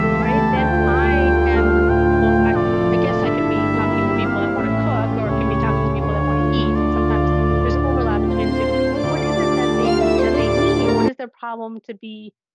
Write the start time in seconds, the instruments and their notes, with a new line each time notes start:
Already playing: double bass section C#2, cello section C#2, grand piano E3 A3 G4 A4, viola section A3, violin section F4 A4, oboe E5
0.03 grand piano A4
0.20 grand piano A3, violin section E4, oboe A5
0.37 grand piano G4
0.53 grand piano D2, double bass section D2, cello section D2, viola section A3, violin section D4 F4, oboe G5
0.70 grand piano F4
0.87 viola section G3, grand piano A4
1.04 grand piano A3
1.20 grand piano F4
1.37 grand piano A4
1.55 grand piano A3, oboe F5
1.71 grand piano F4
1.87 grand piano A2, viola section A3, violin section D4 F4, oboe G5
2.03 grand piano F4
2.20 viola section A3, grand piano A4
2.38 grand piano A3
2.55 double bass section F1, cello section F2, violin section F4 A4, grand piano F4, oboe D5
2.73 grand piano A4
2.89 grand piano A3, violin section A4
3.05 grand piano F4
3.23 double bass section G1, grand piano G2, cello section G2, violin section E4, oboe E5
3.40 grand piano E4
3.57 grand piano G4
3.74 grand piano A#3
3.89 viola section A#3, grand piano E4, violin section G4
4.09 grand piano G4
4.23 grand piano A#3, viola section C4, oboe F5
4.41 grand piano E4
4.57 double bass section A1, grand piano A2, cello section A2, viola section C#4, violin section E4 G4, oboe E5
4.76 grand piano C#4
4.90 violin section F4, grand piano G4
5.11 grand piano A3
5.26 double bass section C#2, cello section C#3, viola section A3, grand piano C#4, violin section E4, oboe C#5
5.47 grand piano G4
5.63 grand piano A3, violin section E4
5.83 grand piano C#4
5.99 double bass section D2, grand piano D2, cello section D3, viola section A3, violin section F4, oboe C#5
6.21 grand piano D4
6.40 grand piano F4
6.58 grand piano A3
6.74 grand piano D4, violin section F4, oboe D5
6.96 grand piano F4
7.14 grand piano A3
7.32 grand piano D4
7.50 grand piano A2
7.71 grand piano D4
7.87 grand piano F4, violin section G4
8.11 grand piano A3
8.27 cello section C4, grand piano D4, violin section F4 C5 C6, clarinet C5, flute section C5
8.49 grand piano F4
8.69 grand piano A3
8.86 grand piano D4
8.99 double bass section D2, viola section A3 F4, cello section D4, flute section D5, violin section D5 D6, clarinet D5
9.03 grand piano D2
9.20 grand piano D4
9.34 grand piano F4, viola section G4
9.51 grand piano A3
9.68 viola section A3, grand piano D4
9.83 cello section F4, grand piano F4, flute section F5, violin section F5 F6, clarinet F5
9.99 cello section E4, flute section E5, violin section E5 E6, clarinet E5
10.04 grand piano A3
10.16 cello section C4, grand piano D4, flute section C5, violin section C5 C6, clarinet C5
10.34 grand piano A2, cello section D4, viola section F4, french horn section G4, flute section D5, violin section D5 D6, clarinet D5
10.55 grand piano D4
10.71 grand piano F4
10.86 grand piano A3, cello section A#3, violin section A#4 A#5, clarinet A#4, flute section A#4
11.00 double bass section F2, cello section A3, french horn section F4, flute section A4, clarinet A4, violin section A4
11.04 grand piano D4, violin section A5